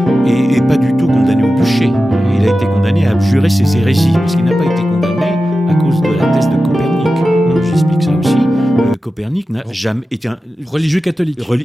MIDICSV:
0, 0, Header, 1, 2, 480
1, 0, Start_track
1, 0, Tempo, 511073
1, 49, Time_signature, 4, 2, 24, 8
1, 8397, End_track
2, 0, Start_track
2, 0, Title_t, "Hollow-body jazz guitar"
2, 0, Program_c, 0, 26
2, 58, Note_on_c, 0, 48, 76
2, 66, Note_on_c, 0, 55, 51
2, 72, Note_on_c, 0, 58, 48
2, 80, Note_on_c, 0, 62, 46
2, 86, Note_on_c, 0, 70, 53
2, 525, Note_off_c, 0, 48, 0
2, 536, Note_on_c, 0, 48, 64
2, 1007, Note_off_c, 0, 48, 0
2, 1019, Note_on_c, 0, 48, 65
2, 1023, Note_off_c, 0, 62, 0
2, 1027, Note_on_c, 0, 62, 49
2, 1332, Note_off_c, 0, 70, 0
2, 1344, Note_on_c, 0, 70, 49
2, 1499, Note_off_c, 0, 70, 0
2, 1504, Note_on_c, 0, 46, 68
2, 1530, Note_on_c, 0, 67, 59
2, 1813, Note_off_c, 0, 46, 0
2, 1817, Note_on_c, 0, 45, 56
2, 1976, Note_off_c, 0, 45, 0
2, 1976, Note_off_c, 0, 48, 0
2, 1980, Note_off_c, 0, 62, 0
2, 1980, Note_on_c, 0, 43, 78
2, 1983, Note_off_c, 0, 58, 0
2, 1984, Note_off_c, 0, 55, 0
2, 1988, Note_on_c, 0, 55, 46
2, 1993, Note_on_c, 0, 59, 53
2, 1999, Note_on_c, 0, 65, 56
2, 2308, Note_off_c, 0, 67, 0
2, 2321, Note_on_c, 0, 71, 89
2, 2440, Note_off_c, 0, 43, 0
2, 2452, Note_on_c, 0, 43, 73
2, 2929, Note_off_c, 0, 43, 0
2, 2940, Note_on_c, 0, 43, 68
2, 2944, Note_off_c, 0, 65, 0
2, 2948, Note_off_c, 0, 71, 0
2, 2948, Note_on_c, 0, 65, 44
2, 3414, Note_on_c, 0, 50, 61
2, 3727, Note_off_c, 0, 50, 0
2, 3731, Note_on_c, 0, 52, 64
2, 3881, Note_off_c, 0, 65, 0
2, 3883, Note_off_c, 0, 59, 0
2, 3890, Note_off_c, 0, 55, 0
2, 3893, Note_off_c, 0, 52, 0
2, 3893, Note_on_c, 0, 53, 83
2, 3897, Note_off_c, 0, 43, 0
2, 3900, Note_on_c, 0, 65, 54
2, 3905, Note_on_c, 0, 67, 51
2, 3913, Note_on_c, 0, 72, 48
2, 4231, Note_off_c, 0, 67, 0
2, 4235, Note_on_c, 0, 70, 88
2, 4367, Note_off_c, 0, 53, 0
2, 4378, Note_on_c, 0, 53, 76
2, 4385, Note_off_c, 0, 70, 0
2, 4414, Note_off_c, 0, 72, 0
2, 4418, Note_on_c, 0, 72, 79
2, 4712, Note_off_c, 0, 72, 0
2, 4725, Note_on_c, 0, 74, 100
2, 4851, Note_off_c, 0, 53, 0
2, 4862, Note_on_c, 0, 53, 74
2, 4870, Note_off_c, 0, 74, 0
2, 4896, Note_on_c, 0, 75, 102
2, 5187, Note_on_c, 0, 67, 51
2, 5349, Note_on_c, 0, 51, 63
2, 5653, Note_off_c, 0, 51, 0
2, 5657, Note_on_c, 0, 50, 61
2, 5671, Note_off_c, 0, 75, 0
2, 5678, Note_on_c, 0, 72, 96
2, 5797, Note_off_c, 0, 65, 0
2, 5816, Note_off_c, 0, 50, 0
2, 5817, Note_off_c, 0, 53, 0
2, 5819, Note_on_c, 0, 48, 79
2, 5824, Note_on_c, 0, 52, 59
2, 5827, Note_off_c, 0, 72, 0
2, 5831, Note_on_c, 0, 58, 59
2, 5833, Note_off_c, 0, 67, 0
2, 5836, Note_on_c, 0, 62, 55
2, 5846, Note_on_c, 0, 70, 85
2, 6135, Note_off_c, 0, 62, 0
2, 6146, Note_off_c, 0, 70, 0
2, 6146, Note_on_c, 0, 62, 46
2, 6293, Note_off_c, 0, 52, 0
2, 6296, Note_on_c, 0, 50, 62
2, 6301, Note_off_c, 0, 62, 0
2, 6334, Note_on_c, 0, 67, 76
2, 6611, Note_off_c, 0, 50, 0
2, 6615, Note_on_c, 0, 52, 70
2, 6623, Note_off_c, 0, 67, 0
2, 6627, Note_on_c, 0, 70, 103
2, 6756, Note_off_c, 0, 48, 0
2, 6775, Note_off_c, 0, 52, 0
2, 6775, Note_on_c, 0, 53, 75
2, 6781, Note_off_c, 0, 58, 0
2, 6781, Note_off_c, 0, 70, 0
2, 6810, Note_on_c, 0, 69, 88
2, 7099, Note_on_c, 0, 65, 88
2, 7108, Note_off_c, 0, 69, 0
2, 7255, Note_on_c, 0, 51, 66
2, 7257, Note_off_c, 0, 65, 0
2, 7571, Note_off_c, 0, 51, 0
2, 7577, Note_on_c, 0, 50, 64
2, 7733, Note_off_c, 0, 53, 0
2, 7736, Note_off_c, 0, 50, 0
2, 7745, Note_on_c, 0, 48, 79
2, 7753, Note_on_c, 0, 55, 53
2, 7758, Note_on_c, 0, 58, 53
2, 7763, Note_on_c, 0, 62, 55
2, 7772, Note_on_c, 0, 70, 56
2, 8052, Note_off_c, 0, 58, 0
2, 8063, Note_on_c, 0, 58, 50
2, 8224, Note_on_c, 0, 46, 68
2, 8232, Note_off_c, 0, 70, 0
2, 8250, Note_on_c, 0, 70, 87
2, 8397, Note_off_c, 0, 46, 0
2, 8397, Note_off_c, 0, 48, 0
2, 8397, Note_off_c, 0, 55, 0
2, 8397, Note_off_c, 0, 58, 0
2, 8397, Note_off_c, 0, 62, 0
2, 8397, Note_off_c, 0, 70, 0
2, 8397, End_track
0, 0, End_of_file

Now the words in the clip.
et, pas du tout condamné au bûcher. Euh, il a mmh. été condamné à abjurer ses hérésies, parce qu'il n'a pas été condamné à cause de la thèse de Copernic. Mmh. J'explique ça aussi. Euh, Copernic n'a jamais été un religieux catholique,